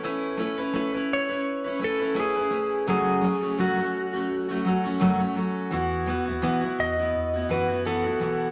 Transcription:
X:1
M:4/4
L:1/16
Q:"Swing 16ths" 1/4=84
K:E
V:1 name="Electric slide guitar"
z6 c4 A2 G4 | G4 F8- F2 z2 | z6 d4 B2 A4 |]
V:2 name="Steel-string acoustic guitar"
[A,CEB]2 [A,CEB] [CEB] [A,CEB] [CEB]2 [CEB]2 [CEB] [A,CEB] [CEB] [A,CEB] [CEB] [A,CEB]2 | [F,,C,F,A,CF]2 [F,A,CF] [F,A,CF] [F,,C,F,A,CF] [F,A,CF]2 [F,A,CF]2 [F,A,CF] [F,A,CF] [F,A,CF] [F,,C,F,A,CF] [F,A,CF] [F,A,CF]2 | [E,B,EF]2 [E,B,EF] [B,EF] [E,B,EF] [B,EF]2 [B,EF]2 [B,EF] [E,B,EF] [B,EF] [E,B,EF] [B,EF] [E,B,EF]2 |]
V:3 name="Tine electric piano" clef=bass
z16 | z16 | E,,3 D,, B,,,2 E,,2 E,,2 F,,4 B,,,2 |]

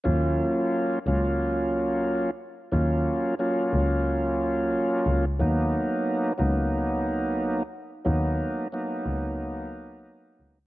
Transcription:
X:1
M:4/4
L:1/16
Q:"Swing 16ths" 1/4=90
K:Ebm
V:1 name="Tonewheel organ"
[G,B,DF]6 [G,B,DF]8 z2 | [G,B,DF]4 [G,B,DF]8- [G,B,DF]3 z | [G,B,CE]6 [G,B,CE]8 z2 | [G,B,CE]4 [G,B,CE]8- [G,B,CE]3 z |]
V:2 name="Double bass" clef=bass
E,,2 z4 D,,6- D,, z3 | E,,2 z4 D,,6 z2 D,,2 | E,,2 z4 D,,6- D,, z3 | E,,2 z4 D,,6 z2 D,,2 |]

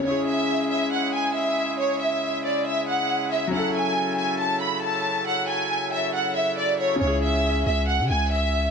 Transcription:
X:1
M:4/4
L:1/16
Q:1/4=138
K:C#m
V:1 name="Violin section"
c2 e4 e2 f2 g2 e4 | c2 e4 =d2 e2 f4 e2 | f2 g4 g2 a2 b2 a4 | f2 g4 e2 f2 e2 =d2 c2 |
c2 e4 e2 f2 g2 e4 |]
V:2 name="Grand piano"
[C,CEG]16- | [C,CEG]16 | [F,CEA]16- | [F,CEA]16 |
[C,CEG]16 |]
V:3 name="Accordion"
[G,G]16- | [G,G]16 | [F,A]16- | [F,A]16 |
z16 |]
V:4 name="Accordion" clef=bass
[C,E]16- | [C,E]16- | [C,E]16- | [C,E]16 |
z16 |]
V:5 name="808-style bass" clef=bass
z16 | z16 | z16 | z16 |
C,,6 C,,3 C, C,,6 |]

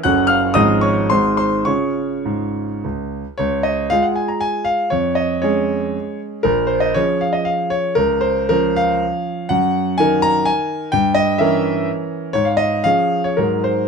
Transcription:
X:1
M:3/4
L:1/16
Q:1/4=118
K:Db
V:1 name="Grand piano"
[gg']2 [ff']2 [ee']2 [dd']2 [cc']2 [cc']2 | [dd']8 z4 | d2 e2 f g a b a2 f2 | d2 e2 d6 z2 |
B2 c e d2 f e f2 d2 | B2 c2 B2 f6 | g4 a2 b2 a4 | =g2 e2 =e2 z6 |
d f e2 f3 d B2 c2 |]
V:2 name="Grand piano" clef=bass
[G,,,G,,G,D=A]4 [_A,,,A,,F,D_A]4 [A,,,A,,A,EA]4 | [D,FA]4 A,,4 D,,4 | D,,4 [A,FA]8 | F,,4 [A,DA]8 |
B,,,4 [F,DA]8 | D,,4 [F,D]8 | G,,4 [E,EB]8 | =G,,4 [=E,DB]8 |
A,,4 [F,DA]4 [A,,G,EA]4 |]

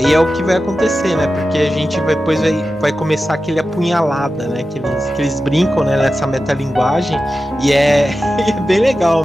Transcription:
X:1
M:12/8
L:1/8
Q:3/8=53
K:C#m
V:1 name="Grand piano"
B2 c d2 c ^B3 z3 | c2 d e2 f g3 g3 |]
V:2 name="Grand piano" clef=bass
E,, G, [CE] F,, A, D G,, D D, G, D, G, | C,, C G,, G, G,, G, C,, ^B, G,, G, G,, G, |]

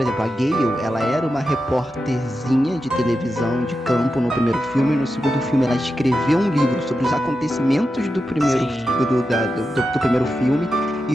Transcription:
X:1
M:3/4
L:1/8
Q:1/4=130
K:G
V:1 name="Grand piano"
[Bb]2 [dd']2 [ee']2 | [dd']6 | [cc']2 [Bb]2 [ee']2 | [^d^d'] [Bb]3 [Aa]2 |
[Gg]2 [Bb]2 [cc']2 | [Bb]6 | [ee']2 [dd']2 [gg']2 | [ff'] [ee']3 [dd']2 |]
V:2 name="Grand piano"
G,,2 [D,B,G]2 [D,B,G]2 | D,,2 [D,B,G]2 [D,B,G]2 | E,,2 [E,B,G]2 [E,B,G]2 | B,,,2 [A,B,^D]2 [A,B,D]2 |
E,,2 [G,B,E]2 [G,B,E]2 | B,,2 [G,B,E]2 [G,B,E]2 | C,,2 [G,B,E]2 [G,B,E]2 | D,,2 [F,A,D]2 [F,A,D]2 |]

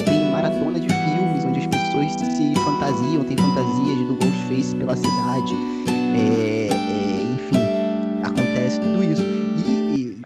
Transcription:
X:1
M:4/4
L:1/16
Q:"Swing" 1/4=72
K:Edor
V:1 name="Steel-string acoustic guitar"
e4 f4 g4 b3 z | b4 a4 b4 a4 | g4 e4 d6 z2 |]
V:2 name="Steel-string acoustic guitar"
[E,G,B,EF]2 [B,EF]2 [E,G,B,EF]4 [G,B,E]2 [B,E]2 [E,G,B,EF]2 [B,EF]2 | [B,,F,B,DF]2 [B,DF]2 [B,,F,B,DF]4 [F,B,DF]2 [B,DF]2 [B,,F,B,DF]2 [B,DF]2 | [G,A,DG]2 [A,DG]2 [G,A,DG]4 [G,A,DG]2 [A,DG]2 [G,A,DG]2 [A,DG]2 |]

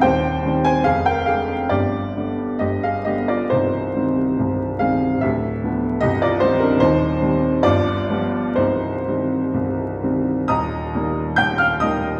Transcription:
X:1
M:2/4
L:1/16
Q:1/4=68
K:Cm
V:1 name="Upright piano"
[cg]3 [ca] [Af] [Bg] [Af]2 | [Gd]4 [Ge] [Af] [Ge] [Fd] | [Ec]6 [Af]2 | [G=e]4 [G_e] [Fd] [Ec] [DB] |
[Ec]4 [Fd]4 | [Ec]6 z2 | [K:Eb] [ebe']4 [gg'] [ff'] [ee']2 |]
V:2 name="Upright piano" clef=bass
[E,,,E,,]2 [E,G,C]2 [F,,,F,,]2 [D,A,D]2 | [G,,,G,,]2 [D,G,=B,]2 [G,,,G,,]2 [D,G,B,]2 | [C,,,C,,]2 [E,G,C]2 [C,,,C,,]2 [E,G,C]2 | [D,,,D,,]2 [D,F,=B,]2 [C,,,C,,]2 [E,G,C]2 |
[E,,,E,,]2 [E,G,C]2 [G,,,G,,]2 [F,G,=B,]2 | [C,,,C,,]2 [E,G,C]2 [C,,,C,,]2 [E,G,C]2 | [K:Eb] [E,,,E,,]2 [E,G,B,]2 [E,,,E,,]2 [E,G,B,]2 |]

